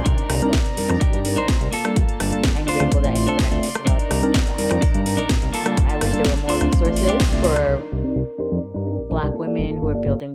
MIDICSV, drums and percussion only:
0, 0, Header, 1, 2, 480
1, 0, Start_track
1, 0, Tempo, 476190
1, 59, Time_signature, 4, 2, 24, 8
1, 10281, End_track
2, 0, Start_track
2, 0, Title_t, "Drums"
2, 57, Note_on_c, 9, 42, 87
2, 58, Note_on_c, 9, 36, 116
2, 158, Note_off_c, 9, 42, 0
2, 159, Note_off_c, 9, 36, 0
2, 181, Note_on_c, 9, 42, 38
2, 281, Note_off_c, 9, 42, 0
2, 298, Note_on_c, 9, 37, 67
2, 298, Note_on_c, 9, 46, 106
2, 399, Note_off_c, 9, 37, 0
2, 399, Note_off_c, 9, 46, 0
2, 422, Note_on_c, 9, 42, 37
2, 522, Note_off_c, 9, 42, 0
2, 534, Note_on_c, 9, 38, 112
2, 538, Note_on_c, 9, 36, 115
2, 539, Note_on_c, 9, 42, 88
2, 635, Note_off_c, 9, 38, 0
2, 639, Note_off_c, 9, 36, 0
2, 639, Note_off_c, 9, 42, 0
2, 662, Note_on_c, 9, 42, 38
2, 763, Note_off_c, 9, 42, 0
2, 779, Note_on_c, 9, 46, 104
2, 879, Note_off_c, 9, 46, 0
2, 902, Note_on_c, 9, 37, 63
2, 902, Note_on_c, 9, 42, 38
2, 1003, Note_off_c, 9, 37, 0
2, 1003, Note_off_c, 9, 42, 0
2, 1018, Note_on_c, 9, 42, 87
2, 1019, Note_on_c, 9, 36, 118
2, 1119, Note_off_c, 9, 36, 0
2, 1119, Note_off_c, 9, 42, 0
2, 1142, Note_on_c, 9, 42, 37
2, 1243, Note_off_c, 9, 42, 0
2, 1257, Note_on_c, 9, 46, 102
2, 1358, Note_off_c, 9, 46, 0
2, 1382, Note_on_c, 9, 42, 38
2, 1483, Note_off_c, 9, 42, 0
2, 1494, Note_on_c, 9, 38, 110
2, 1499, Note_on_c, 9, 36, 118
2, 1499, Note_on_c, 9, 42, 87
2, 1595, Note_off_c, 9, 38, 0
2, 1599, Note_off_c, 9, 36, 0
2, 1600, Note_off_c, 9, 42, 0
2, 1623, Note_on_c, 9, 42, 37
2, 1724, Note_off_c, 9, 42, 0
2, 1739, Note_on_c, 9, 46, 105
2, 1840, Note_off_c, 9, 46, 0
2, 1863, Note_on_c, 9, 37, 86
2, 1863, Note_on_c, 9, 42, 38
2, 1964, Note_off_c, 9, 37, 0
2, 1964, Note_off_c, 9, 42, 0
2, 1978, Note_on_c, 9, 36, 113
2, 1979, Note_on_c, 9, 42, 93
2, 2079, Note_off_c, 9, 36, 0
2, 2080, Note_off_c, 9, 42, 0
2, 2102, Note_on_c, 9, 42, 38
2, 2203, Note_off_c, 9, 42, 0
2, 2219, Note_on_c, 9, 37, 66
2, 2219, Note_on_c, 9, 46, 104
2, 2320, Note_off_c, 9, 37, 0
2, 2320, Note_off_c, 9, 46, 0
2, 2344, Note_on_c, 9, 42, 39
2, 2444, Note_off_c, 9, 42, 0
2, 2454, Note_on_c, 9, 38, 113
2, 2459, Note_on_c, 9, 36, 111
2, 2459, Note_on_c, 9, 42, 91
2, 2555, Note_off_c, 9, 38, 0
2, 2559, Note_off_c, 9, 36, 0
2, 2560, Note_off_c, 9, 42, 0
2, 2584, Note_on_c, 9, 42, 39
2, 2684, Note_off_c, 9, 42, 0
2, 2700, Note_on_c, 9, 46, 100
2, 2801, Note_off_c, 9, 46, 0
2, 2823, Note_on_c, 9, 37, 65
2, 2823, Note_on_c, 9, 42, 40
2, 2924, Note_off_c, 9, 37, 0
2, 2924, Note_off_c, 9, 42, 0
2, 2939, Note_on_c, 9, 36, 113
2, 2940, Note_on_c, 9, 42, 87
2, 3040, Note_off_c, 9, 36, 0
2, 3041, Note_off_c, 9, 42, 0
2, 3063, Note_on_c, 9, 42, 39
2, 3164, Note_off_c, 9, 42, 0
2, 3180, Note_on_c, 9, 46, 100
2, 3281, Note_off_c, 9, 46, 0
2, 3303, Note_on_c, 9, 42, 38
2, 3404, Note_off_c, 9, 42, 0
2, 3415, Note_on_c, 9, 38, 108
2, 3419, Note_on_c, 9, 36, 114
2, 3420, Note_on_c, 9, 46, 57
2, 3516, Note_off_c, 9, 38, 0
2, 3520, Note_off_c, 9, 36, 0
2, 3521, Note_off_c, 9, 46, 0
2, 3544, Note_on_c, 9, 42, 39
2, 3645, Note_off_c, 9, 42, 0
2, 3660, Note_on_c, 9, 46, 102
2, 3761, Note_off_c, 9, 46, 0
2, 3783, Note_on_c, 9, 37, 83
2, 3783, Note_on_c, 9, 42, 38
2, 3884, Note_off_c, 9, 37, 0
2, 3884, Note_off_c, 9, 42, 0
2, 3900, Note_on_c, 9, 36, 116
2, 3900, Note_on_c, 9, 42, 94
2, 4001, Note_off_c, 9, 36, 0
2, 4001, Note_off_c, 9, 42, 0
2, 4025, Note_on_c, 9, 42, 41
2, 4125, Note_off_c, 9, 42, 0
2, 4140, Note_on_c, 9, 37, 63
2, 4140, Note_on_c, 9, 46, 102
2, 4241, Note_off_c, 9, 37, 0
2, 4241, Note_off_c, 9, 46, 0
2, 4264, Note_on_c, 9, 42, 40
2, 4365, Note_off_c, 9, 42, 0
2, 4377, Note_on_c, 9, 38, 120
2, 4380, Note_on_c, 9, 36, 107
2, 4381, Note_on_c, 9, 42, 95
2, 4478, Note_off_c, 9, 38, 0
2, 4481, Note_off_c, 9, 36, 0
2, 4482, Note_off_c, 9, 42, 0
2, 4505, Note_on_c, 9, 42, 41
2, 4605, Note_off_c, 9, 42, 0
2, 4621, Note_on_c, 9, 46, 98
2, 4721, Note_off_c, 9, 46, 0
2, 4744, Note_on_c, 9, 37, 61
2, 4744, Note_on_c, 9, 42, 42
2, 4845, Note_off_c, 9, 37, 0
2, 4845, Note_off_c, 9, 42, 0
2, 4860, Note_on_c, 9, 36, 115
2, 4860, Note_on_c, 9, 42, 94
2, 4961, Note_off_c, 9, 36, 0
2, 4961, Note_off_c, 9, 42, 0
2, 4983, Note_on_c, 9, 42, 40
2, 5084, Note_off_c, 9, 42, 0
2, 5100, Note_on_c, 9, 46, 98
2, 5201, Note_off_c, 9, 46, 0
2, 5224, Note_on_c, 9, 42, 40
2, 5325, Note_off_c, 9, 42, 0
2, 5336, Note_on_c, 9, 38, 117
2, 5340, Note_on_c, 9, 36, 112
2, 5340, Note_on_c, 9, 42, 94
2, 5436, Note_off_c, 9, 38, 0
2, 5440, Note_off_c, 9, 36, 0
2, 5441, Note_off_c, 9, 42, 0
2, 5463, Note_on_c, 9, 42, 41
2, 5564, Note_off_c, 9, 42, 0
2, 5580, Note_on_c, 9, 46, 97
2, 5681, Note_off_c, 9, 46, 0
2, 5703, Note_on_c, 9, 37, 79
2, 5703, Note_on_c, 9, 42, 41
2, 5804, Note_off_c, 9, 37, 0
2, 5804, Note_off_c, 9, 42, 0
2, 5819, Note_on_c, 9, 36, 114
2, 5819, Note_on_c, 9, 42, 98
2, 5920, Note_off_c, 9, 36, 0
2, 5920, Note_off_c, 9, 42, 0
2, 5942, Note_on_c, 9, 42, 41
2, 6043, Note_off_c, 9, 42, 0
2, 6061, Note_on_c, 9, 37, 64
2, 6061, Note_on_c, 9, 46, 105
2, 6161, Note_off_c, 9, 37, 0
2, 6161, Note_off_c, 9, 46, 0
2, 6184, Note_on_c, 9, 42, 42
2, 6285, Note_off_c, 9, 42, 0
2, 6295, Note_on_c, 9, 38, 120
2, 6300, Note_on_c, 9, 36, 112
2, 6300, Note_on_c, 9, 42, 96
2, 6396, Note_off_c, 9, 38, 0
2, 6400, Note_off_c, 9, 36, 0
2, 6401, Note_off_c, 9, 42, 0
2, 6424, Note_on_c, 9, 42, 42
2, 6525, Note_off_c, 9, 42, 0
2, 6539, Note_on_c, 9, 46, 101
2, 6640, Note_off_c, 9, 46, 0
2, 6662, Note_on_c, 9, 37, 62
2, 6662, Note_on_c, 9, 42, 42
2, 6763, Note_off_c, 9, 37, 0
2, 6763, Note_off_c, 9, 42, 0
2, 6779, Note_on_c, 9, 42, 95
2, 6780, Note_on_c, 9, 36, 118
2, 6880, Note_off_c, 9, 36, 0
2, 6880, Note_off_c, 9, 42, 0
2, 6903, Note_on_c, 9, 42, 40
2, 7003, Note_off_c, 9, 42, 0
2, 7019, Note_on_c, 9, 46, 100
2, 7120, Note_off_c, 9, 46, 0
2, 7143, Note_on_c, 9, 42, 41
2, 7244, Note_off_c, 9, 42, 0
2, 7255, Note_on_c, 9, 38, 118
2, 7260, Note_on_c, 9, 36, 117
2, 7260, Note_on_c, 9, 46, 59
2, 7356, Note_off_c, 9, 38, 0
2, 7361, Note_off_c, 9, 36, 0
2, 7361, Note_off_c, 9, 46, 0
2, 7382, Note_on_c, 9, 42, 42
2, 7483, Note_off_c, 9, 42, 0
2, 7500, Note_on_c, 9, 46, 99
2, 7600, Note_off_c, 9, 46, 0
2, 7623, Note_on_c, 9, 37, 80
2, 7623, Note_on_c, 9, 42, 41
2, 7723, Note_off_c, 9, 37, 0
2, 7723, Note_off_c, 9, 42, 0
2, 7740, Note_on_c, 9, 49, 78
2, 7840, Note_off_c, 9, 49, 0
2, 7983, Note_on_c, 9, 82, 73
2, 8084, Note_off_c, 9, 82, 0
2, 8108, Note_on_c, 9, 82, 39
2, 8208, Note_off_c, 9, 82, 0
2, 8220, Note_on_c, 9, 42, 89
2, 8225, Note_on_c, 9, 82, 31
2, 8321, Note_off_c, 9, 42, 0
2, 8325, Note_off_c, 9, 82, 0
2, 8459, Note_on_c, 9, 42, 62
2, 8463, Note_on_c, 9, 82, 71
2, 8560, Note_off_c, 9, 42, 0
2, 8564, Note_off_c, 9, 82, 0
2, 8582, Note_on_c, 9, 42, 38
2, 8586, Note_on_c, 9, 82, 42
2, 8683, Note_off_c, 9, 42, 0
2, 8687, Note_off_c, 9, 82, 0
2, 8699, Note_on_c, 9, 42, 83
2, 8703, Note_on_c, 9, 82, 30
2, 8799, Note_off_c, 9, 42, 0
2, 8804, Note_off_c, 9, 82, 0
2, 8822, Note_on_c, 9, 42, 36
2, 8922, Note_off_c, 9, 42, 0
2, 8942, Note_on_c, 9, 82, 69
2, 9043, Note_off_c, 9, 82, 0
2, 9063, Note_on_c, 9, 42, 38
2, 9067, Note_on_c, 9, 82, 40
2, 9163, Note_off_c, 9, 42, 0
2, 9168, Note_off_c, 9, 82, 0
2, 9179, Note_on_c, 9, 42, 86
2, 9183, Note_on_c, 9, 82, 30
2, 9279, Note_off_c, 9, 42, 0
2, 9284, Note_off_c, 9, 82, 0
2, 9301, Note_on_c, 9, 42, 38
2, 9401, Note_off_c, 9, 42, 0
2, 9418, Note_on_c, 9, 42, 60
2, 9422, Note_on_c, 9, 82, 70
2, 9519, Note_off_c, 9, 42, 0
2, 9523, Note_off_c, 9, 82, 0
2, 9542, Note_on_c, 9, 42, 37
2, 9546, Note_on_c, 9, 82, 39
2, 9642, Note_off_c, 9, 42, 0
2, 9647, Note_off_c, 9, 82, 0
2, 9659, Note_on_c, 9, 42, 83
2, 9664, Note_on_c, 9, 82, 30
2, 9760, Note_off_c, 9, 42, 0
2, 9765, Note_off_c, 9, 82, 0
2, 9782, Note_on_c, 9, 42, 37
2, 9883, Note_off_c, 9, 42, 0
2, 9898, Note_on_c, 9, 42, 61
2, 9903, Note_on_c, 9, 82, 69
2, 9999, Note_off_c, 9, 42, 0
2, 10004, Note_off_c, 9, 82, 0
2, 10023, Note_on_c, 9, 42, 36
2, 10027, Note_on_c, 9, 82, 39
2, 10124, Note_off_c, 9, 42, 0
2, 10128, Note_off_c, 9, 82, 0
2, 10140, Note_on_c, 9, 42, 84
2, 10144, Note_on_c, 9, 82, 29
2, 10240, Note_off_c, 9, 42, 0
2, 10245, Note_off_c, 9, 82, 0
2, 10281, End_track
0, 0, End_of_file